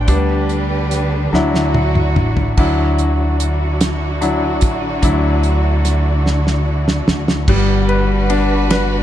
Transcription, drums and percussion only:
0.08 kick, closed hi-hat
0.49 closed hi-hat
0.91 snare, closed hi-hat
1.34 snare
1.54 snare
1.74 high tom
1.95 mid tom
2.16 mid tom
2.37 floor tom
2.57 kick, crash
2.98 closed hi-hat
3.40 closed hi-hat
3.81 snare, closed hi-hat
4.22 closed hi-hat
4.61 kick, closed hi-hat
5.03 kick, closed hi-hat
5.43 closed hi-hat
5.85 snare, closed hi-hat
6.26 snare
6.47 snare
6.88 snare
7.08 snare
7.28 snare
7.48 kick, crash
7.89 ride
8.30 ride
8.70 snare, ride

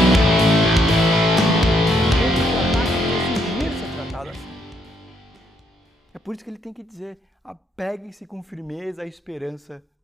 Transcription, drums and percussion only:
0.15 kick
0.39 open hi-hat
0.77 kick
0.88 open hi-hat
1.37 snare, open hi-hat
1.63 kick
1.87 open hi-hat
2.12 kick
2.36 open hi-hat
2.74 kick
2.86 open hi-hat
3.35 snare, open hi-hat
3.61 kick
3.85 open hi-hat
4.10 kick
4.34 kick, open hi-hat
4.72 kick
4.85 open hi-hat
5.35 snare, open hi-hat
5.59 kick
5.85 open hi-hat
6.09 kick

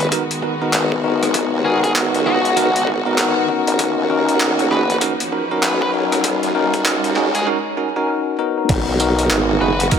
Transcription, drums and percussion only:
0.00 closed hi-hat
0.12 kick, closed hi-hat
0.31 closed hi-hat
0.42 kick
0.73 clap, closed hi-hat
0.92 kick
1.23 cross-stick, closed hi-hat
1.34 kick, closed hi-hat
1.84 kick, closed hi-hat
1.95 clap, closed hi-hat
2.14 closed hi-hat
2.45 closed hi-hat
2.57 closed hi-hat
2.76 closed hi-hat
2.87 kick
3.18 clap, closed hi-hat
3.49 kick
3.67 closed hi-hat
3.79 kick, closed hi-hat
4.29 closed hi-hat
4.40 clap, closed hi-hat
4.59 closed hi-hat
4.71 cross-stick
4.90 closed hi-hat
5.01 kick, closed hi-hat
5.20 closed hi-hat
5.32 kick
5.63 clap, closed hi-hat
5.82 kick
6.12 cross-stick, closed hi-hat
6.24 kick, closed hi-hat
6.43 closed hi-hat
6.74 kick, closed hi-hat
6.85 clap, closed hi-hat
7.04 closed hi-hat
7.16 cross-stick, clap
7.35 closed hi-hat
8.69 kick, closed hi-hat, crash
9.00 tambourine
9.19 closed hi-hat
9.30 clap, closed hi-hat
9.80 closed hi-hat
9.91 kick, closed hi-hat

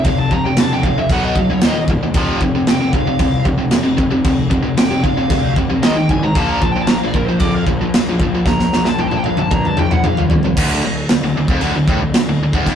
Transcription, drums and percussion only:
0.04 kick, crash
0.31 kick
0.57 snare, crash
0.83 kick
1.10 kick, crash
1.36 kick
1.61 snare, crash
1.88 kick
2.14 kick, crash
2.41 kick
2.67 snare, crash
2.93 kick
3.19 kick, crash
3.45 kick
3.71 snare, crash
3.98 kick
4.25 kick, crash
4.51 kick
4.77 snare, crash
5.04 kick
5.30 kick, crash
5.56 kick
5.83 snare, crash
6.09 kick
6.35 kick, crash
6.62 kick
6.87 snare, crash
7.14 kick
7.40 kick, crash
7.67 kick
7.94 snare, crash
8.20 kick
8.46 kick, snare
8.59 snare
8.73 snare
8.85 snare
8.99 high tom
9.11 high tom
9.24 high tom
9.37 mid tom
9.51 kick, mid tom
9.65 mid tom
9.77 mid tom
9.91 mid tom
10.04 mid tom
10.17 floor tom
10.30 floor tom
10.43 floor tom
10.57 kick, crash
11.09 snare, crash
11.48 kick
11.61 crash
11.88 kick
12.14 snare, crash
12.53 kick
12.67 kick, crash

